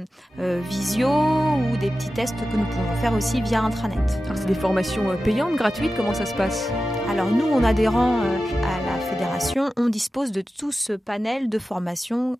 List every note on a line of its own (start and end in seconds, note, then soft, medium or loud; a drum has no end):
0.31 2.09 C2 soft
0.31 2.09 C3 soft
0.31 2.10 D#4 soft
0.31 2.09 G4 soft
0.31 2.10 D#5 soft
2.13 3.73 A#1 medium
2.13 3.73 A#2 medium
2.13 3.73 D4 medium
2.13 3.73 A#4 soft
2.13 3.73 F5 soft
3.65 3.93 D4 medium
3.95 4.04 C2 soft
3.95 4.04 C3 medium
3.95 4.85 D#4 medium
3.95 4.55 G4 soft
3.95 5.74 C5 soft
3.95 5.74 D#5 soft
3.95 taiko soft
4.26 4.35 C2 soft
4.26 4.34 C3 soft
4.26 4.35 F4 soft
4.57 4.65 C2 soft
4.57 4.65 C3 soft
4.57 4.65 G4 soft
4.57 5.14 D#5 soft
4.87 4.95 C2 soft
4.87 4.95 C3 soft
4.87 5.17 C4 medium
4.87 5.15 G4 soft
5.16 5.25 C2 soft
5.16 5.25 C3 soft
5.16 5.78 A3 medium
5.16 5.27 F4 soft
5.16 5.48 C5 soft
5.48 5.78 D#5 soft
5.77 5.86 A#1 medium
5.77 5.86 A#2 medium
5.77 6.38 A#3 medium
5.77 6.07 F4 medium
5.77 7.57 A#4 soft
5.77 6.39 D5 medium
5.77 7.57 D5 medium
5.77 7.56 F5 soft
6.08 6.16 A#1 soft
6.08 6.16 A#2 soft
6.08 6.17 D#4 soft
6.35 6.47 A#2 soft
6.35 6.98 D4 medium
6.35 6.69 C5 medium
6.39 6.47 A#1 soft
6.39 6.48 F4 soft
6.69 6.78 A#1 medium
6.69 6.77 A#2 medium
6.69 6.98 F4 medium
6.69 7.58 A#4 medium
6.99 7.08 A#1 soft
6.99 7.07 A#2 soft
6.99 7.08 D#4 soft
6.99 7.30 F4 medium
7.29 7.60 D#4 medium
7.59 7.69 D2 medium
7.59 7.68 D3 medium
7.59 7.88 F4 medium
7.59 8.52 F4 medium
7.59 9.54 A4 medium
7.59 7.91 A4 medium
7.59 9.54 D5 medium
7.59 9.54 F5 medium
7.59 taiko soft
7.91 8.00 D2 soft
7.91 7.99 D3 soft
7.91 7.99 D4 soft
7.91 8.80 A4 medium
8.20 8.29 D2 soft
8.20 8.28 D3 soft
8.20 8.30 F4 soft
8.50 8.60 D2 medium
8.50 8.58 D3 medium
8.50 8.81 D4 medium
8.50 8.80 F4 medium
8.50 taiko soft
8.80 8.90 D2 soft
8.80 8.89 D3 soft
8.80 9.40 C4 medium
8.80 8.91 D4 soft
8.84 9.42 G4 soft
9.41 9.51 D2 soft
9.41 9.50 D3 soft
9.41 9.54 D4 medium
9.41 9.54 F4 soft